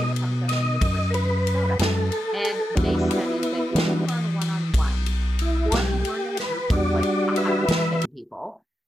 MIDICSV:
0, 0, Header, 1, 4, 480
1, 0, Start_track
1, 0, Key_signature, 1, "minor"
1, 0, Tempo, 655022
1, 2034, Time_signature, 12, 3, 24, 8
1, 5902, End_track
2, 0, Start_track
2, 0, Title_t, "Tonewheel organ"
2, 0, Program_c, 0, 16
2, 0, Note_on_c, 0, 75, 96
2, 92, Note_off_c, 0, 75, 0
2, 354, Note_on_c, 0, 75, 96
2, 809, Note_on_c, 0, 70, 67
2, 820, Note_off_c, 0, 75, 0
2, 837, Note_off_c, 0, 70, 0
2, 839, Note_on_c, 0, 71, 100
2, 1302, Note_off_c, 0, 71, 0
2, 1317, Note_on_c, 0, 69, 94
2, 2013, Note_off_c, 0, 69, 0
2, 2018, Note_on_c, 0, 62, 52
2, 2022, Note_on_c, 0, 55, 53
2, 2026, Note_on_c, 0, 66, 64
2, 2028, Note_on_c, 0, 59, 89
2, 2038, Note_on_c, 0, 64, 96
2, 2344, Note_off_c, 0, 62, 0
2, 2346, Note_off_c, 0, 55, 0
2, 2349, Note_off_c, 0, 66, 0
2, 2754, Note_on_c, 0, 55, 54
2, 2754, Note_on_c, 0, 62, 50
2, 2757, Note_on_c, 0, 66, 52
2, 2961, Note_off_c, 0, 59, 0
2, 2967, Note_off_c, 0, 64, 0
2, 2969, Note_off_c, 0, 62, 0
2, 2970, Note_off_c, 0, 55, 0
2, 2971, Note_off_c, 0, 66, 0
2, 3969, Note_on_c, 0, 64, 99
2, 4194, Note_off_c, 0, 64, 0
2, 4225, Note_on_c, 0, 67, 95
2, 4675, Note_off_c, 0, 67, 0
2, 4689, Note_on_c, 0, 71, 88
2, 4912, Note_on_c, 0, 55, 53
2, 4915, Note_off_c, 0, 71, 0
2, 4925, Note_on_c, 0, 62, 52
2, 4929, Note_on_c, 0, 66, 61
2, 4930, Note_on_c, 0, 74, 98
2, 5388, Note_off_c, 0, 74, 0
2, 5403, Note_on_c, 0, 71, 89
2, 5403, Note_on_c, 0, 76, 90
2, 5604, Note_off_c, 0, 55, 0
2, 5611, Note_off_c, 0, 62, 0
2, 5613, Note_off_c, 0, 66, 0
2, 5902, Note_off_c, 0, 71, 0
2, 5902, Note_off_c, 0, 76, 0
2, 5902, End_track
3, 0, Start_track
3, 0, Title_t, "Fingered electric bass"
3, 0, Program_c, 1, 33
3, 0, Note_on_c, 1, 47, 101
3, 563, Note_off_c, 1, 47, 0
3, 599, Note_on_c, 1, 42, 99
3, 1287, Note_off_c, 1, 42, 0
3, 1312, Note_on_c, 1, 42, 99
3, 1534, Note_off_c, 1, 42, 0
3, 2030, Note_on_c, 1, 40, 110
3, 2252, Note_off_c, 1, 40, 0
3, 2747, Note_on_c, 1, 52, 104
3, 3441, Note_off_c, 1, 52, 0
3, 3470, Note_on_c, 1, 35, 96
3, 4163, Note_off_c, 1, 35, 0
3, 4190, Note_on_c, 1, 35, 104
3, 4412, Note_off_c, 1, 35, 0
3, 4909, Note_on_c, 1, 40, 102
3, 5132, Note_off_c, 1, 40, 0
3, 5630, Note_on_c, 1, 52, 107
3, 5902, Note_off_c, 1, 52, 0
3, 5902, End_track
4, 0, Start_track
4, 0, Title_t, "Drums"
4, 118, Note_on_c, 9, 51, 57
4, 191, Note_off_c, 9, 51, 0
4, 358, Note_on_c, 9, 51, 66
4, 376, Note_on_c, 9, 38, 33
4, 431, Note_off_c, 9, 51, 0
4, 449, Note_off_c, 9, 38, 0
4, 596, Note_on_c, 9, 36, 87
4, 597, Note_on_c, 9, 51, 79
4, 670, Note_off_c, 9, 36, 0
4, 670, Note_off_c, 9, 51, 0
4, 836, Note_on_c, 9, 51, 56
4, 909, Note_off_c, 9, 51, 0
4, 1076, Note_on_c, 9, 51, 60
4, 1149, Note_off_c, 9, 51, 0
4, 1314, Note_on_c, 9, 51, 74
4, 1332, Note_on_c, 9, 38, 110
4, 1387, Note_off_c, 9, 51, 0
4, 1406, Note_off_c, 9, 38, 0
4, 1552, Note_on_c, 9, 51, 55
4, 1625, Note_off_c, 9, 51, 0
4, 1794, Note_on_c, 9, 51, 61
4, 1867, Note_off_c, 9, 51, 0
4, 2029, Note_on_c, 9, 51, 85
4, 2031, Note_on_c, 9, 36, 107
4, 2102, Note_off_c, 9, 51, 0
4, 2104, Note_off_c, 9, 36, 0
4, 2277, Note_on_c, 9, 51, 72
4, 2350, Note_off_c, 9, 51, 0
4, 2512, Note_on_c, 9, 51, 61
4, 2585, Note_off_c, 9, 51, 0
4, 2754, Note_on_c, 9, 51, 81
4, 2772, Note_on_c, 9, 38, 109
4, 2827, Note_off_c, 9, 51, 0
4, 2846, Note_off_c, 9, 38, 0
4, 2992, Note_on_c, 9, 51, 64
4, 3066, Note_off_c, 9, 51, 0
4, 3235, Note_on_c, 9, 51, 70
4, 3308, Note_off_c, 9, 51, 0
4, 3471, Note_on_c, 9, 36, 86
4, 3474, Note_on_c, 9, 51, 94
4, 3545, Note_off_c, 9, 36, 0
4, 3547, Note_off_c, 9, 51, 0
4, 3710, Note_on_c, 9, 51, 59
4, 3783, Note_off_c, 9, 51, 0
4, 3949, Note_on_c, 9, 51, 59
4, 4022, Note_off_c, 9, 51, 0
4, 4190, Note_on_c, 9, 51, 83
4, 4208, Note_on_c, 9, 38, 121
4, 4263, Note_off_c, 9, 51, 0
4, 4282, Note_off_c, 9, 38, 0
4, 4432, Note_on_c, 9, 51, 61
4, 4505, Note_off_c, 9, 51, 0
4, 4669, Note_on_c, 9, 51, 61
4, 4687, Note_on_c, 9, 38, 34
4, 4742, Note_off_c, 9, 51, 0
4, 4761, Note_off_c, 9, 38, 0
4, 4910, Note_on_c, 9, 51, 75
4, 4911, Note_on_c, 9, 36, 109
4, 4984, Note_off_c, 9, 36, 0
4, 4984, Note_off_c, 9, 51, 0
4, 5151, Note_on_c, 9, 51, 59
4, 5225, Note_off_c, 9, 51, 0
4, 5393, Note_on_c, 9, 51, 61
4, 5466, Note_off_c, 9, 51, 0
4, 5631, Note_on_c, 9, 51, 77
4, 5649, Note_on_c, 9, 38, 111
4, 5704, Note_off_c, 9, 51, 0
4, 5722, Note_off_c, 9, 38, 0
4, 5874, Note_on_c, 9, 51, 62
4, 5902, Note_off_c, 9, 51, 0
4, 5902, End_track
0, 0, End_of_file